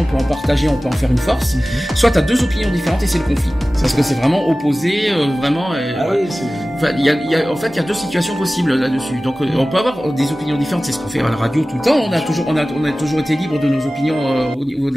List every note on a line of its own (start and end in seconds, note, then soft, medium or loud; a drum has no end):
0.00 0.40 G#3 medium
0.00 0.40 C#4 medium
0.00 0.40 C5 medium
0.00 4.35 C5 medium
0.00 0.35 G5 loud
0.08 0.16 C#2 medium
0.08 0.27 G#3 medium
0.08 0.27 C#4 medium
0.08 0.27 D#4 medium
0.08 0.27 C5 loud
0.19 0.29 A#1 medium
0.19 open hi-hat loud
0.33 0.81 A5 loud
0.33 closed hi-hat soft
0.43 0.62 C2 loud
0.43 1.14 F3 medium
0.43 4.30 A#3 medium
0.43 1.14 D4 medium
0.43 1.15 D#4 medium
0.43 4.30 F4 medium
0.43 1.15 A#4 medium
0.43 4.30 D5 medium
0.43 kick loud
0.43 closed hi-hat medium
0.57 closed hi-hat medium
0.68 0.78 G1 medium
0.68 open hi-hat medium
0.82 0.92 G5 medium
0.82 closed hi-hat soft
0.93 0.99 D#5 loud
0.93 kick loud
0.93 clap loud
0.93 closed hi-hat medium
1.17 1.30 F3 medium
1.17 1.30 D4 medium
1.17 1.30 D#4 medium
1.17 1.30 A#4 loud
1.17 3.54 D5 loud
1.17 open hi-hat loud
1.31 1.61 C2 loud
1.41 kick loud
1.41 closed hi-hat medium
1.55 closed hi-hat soft
1.66 1.75 G1 medium
1.66 open hi-hat medium
1.90 kick loud
1.90 clap loud
1.90 closed hi-hat medium
2.04 2.11 D#2 loud
2.15 2.24 C2 medium
2.15 open hi-hat loud
2.28 closed hi-hat soft
2.39 2.57 C2 loud
2.39 3.09 F3 medium
2.39 3.10 D4 medium
2.39 3.10 D#4 medium
2.39 3.10 A#4 loud
2.39 kick loud
2.39 closed hi-hat medium
2.53 closed hi-hat medium
2.63 2.73 G1 medium
2.63 open hi-hat medium
2.77 closed hi-hat soft
2.88 kick loud
2.88 clap loud
2.88 closed hi-hat medium
3.01 closed hi-hat soft
3.12 3.25 F3 medium
3.12 3.25 D4 medium
3.12 3.25 D#4 medium
3.12 3.26 A#4 loud
3.12 open hi-hat medium
3.26 3.56 C2 loud
3.36 3.72 F3 loud
3.36 3.72 D4 medium
3.36 3.72 D#4 medium
3.36 3.72 A#4 loud
3.36 kick loud
3.36 closed hi-hat medium
3.50 closed hi-hat soft
3.61 3.76 A#1 medium
3.61 kick medium
3.61 open hi-hat loud
3.74 3.82 G1 loud
3.74 3.96 F3 medium
3.74 3.96 D4 medium
3.74 3.96 D#4 medium
3.74 3.96 A4 medium
3.74 closed hi-hat soft
3.85 4.25 G5 loud
3.85 clap loud
3.85 closed hi-hat medium
3.99 4.09 F3 medium
3.99 4.10 D4 medium
3.99 4.10 D#4 medium
3.99 4.10 A#4 loud
3.99 closed hi-hat soft
4.10 open hi-hat loud
4.23 4.71 A5 loud
4.23 closed hi-hat medium
4.34 5.05 F3 medium
4.34 7.96 G3 medium
4.34 7.96 A3 medium
4.34 5.05 C4 medium
4.34 5.05 D4 medium
4.34 7.96 D4 medium
4.34 5.05 E4 medium
4.34 5.05 G4 medium
4.34 7.96 C5 medium
4.34 12.11 D5 medium
4.72 5.17 G5 medium
5.07 5.20 F3 medium
5.07 5.21 C4 medium
5.07 5.21 D4 medium
5.07 5.21 E4 medium
5.07 5.21 G4 medium
5.21 5.71 G5 loud
5.70 6.06 E5 medium
6.05 6.28 F5 medium
6.29 7.00 E3 medium
6.29 7.00 F3 medium
6.29 7.00 C4 medium
6.29 7.00 D4 medium
6.29 7.00 G4 medium
6.29 7.77 F5 loud
7.02 7.16 F3 medium
7.02 7.16 C4 medium
7.02 7.16 D4 medium
7.02 7.16 E4 medium
7.02 7.16 G4 medium
7.26 7.86 E3 medium
7.26 7.86 F3 medium
7.26 7.86 C4 medium
7.26 7.86 D4 medium
7.26 7.86 G4 loud
7.75 8.13 G5 medium
7.89 8.08 A3 medium
7.89 8.08 C4 medium
7.89 8.08 D4 medium
7.89 8.08 G4 medium
7.89 8.08 B4 medium
8.00 12.11 A3 medium
8.00 12.11 C4 medium
8.00 12.11 G4 medium
8.00 12.11 B4 medium
8.13 8.64 A5 loud
8.24 8.95 A3 medium
8.24 8.95 C4 medium
8.24 8.95 D4 medium
8.24 8.95 G4 medium
8.24 8.95 B4 medium
8.62 9.10 G5 medium
8.97 9.11 A3 medium
8.97 9.11 C4 medium
8.97 9.11 D4 medium
8.97 9.11 G4 medium
8.97 9.11 B4 medium
9.11 9.61 G5 medium
9.60 9.94 E5 medium
9.95 10.18 F#5 medium
10.19 10.90 A3 medium
10.19 10.90 C4 medium
10.19 10.90 D4 medium
10.19 10.90 G4 medium
10.19 10.90 B4 loud
10.19 11.35 F#5 medium
10.92 11.06 A3 medium
10.92 11.06 C4 medium
10.92 11.06 D4 medium
10.92 11.06 G4 medium
10.92 11.06 B4 medium
11.17 11.76 A3 medium
11.17 11.76 C4 medium
11.17 11.76 D4 medium
11.17 11.76 G4 medium
11.17 11.76 B4 loud
11.66 12.05 G5 medium
11.79 11.98 A3 medium
11.79 11.98 C4 medium
11.79 11.98 D4 medium
11.79 11.98 G4 medium
11.79 11.98 B4 loud
12.04 12.52 G#5 medium
12.14 12.85 A#3 medium
12.14 14.54 A#3 medium
12.14 12.85 C#4 medium
12.14 14.54 C#4 medium
12.14 12.85 D#4 medium
12.14 14.54 G#4 medium
12.14 12.85 G#4 medium
12.14 14.54 C5 medium
12.14 12.86 C5 medium
12.14 14.54 D#5 medium
12.14 14.54 C6 medium
12.53 12.98 G5 medium
12.88 13.01 A#3 medium
12.88 13.01 C#4 medium
12.88 13.01 D#4 medium
12.88 13.01 G#4 medium
12.88 13.01 C5 medium
13.01 13.52 G5 medium
13.50 13.87 D#5 medium
13.86 14.09 F5 medium
14.09 14.54 A#3 medium
14.09 14.54 C#4 medium
14.09 14.54 D#4 medium
14.09 14.54 G#4 medium
14.09 14.54 C5 loud
14.09 14.54 F5 loud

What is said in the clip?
on peut en partager, on peut en faire une force. Mhm. Soit tu as deux opinions différentes et c'est le conflit. Parce ça. que c'est vraiment opposé, euh, vraiment. euh, ah ouais. oui c'est Enfin, y a, y a- en fait, il y a deux situations possibles là-dessus. Donc, euh, Mm. on peut avoir des opinions différentes. C'est ce qu'on fait à la radio tout le temps. On Bien a sûr. toujours, on a, on a toujours été libre de nos opinions euh, au niveau de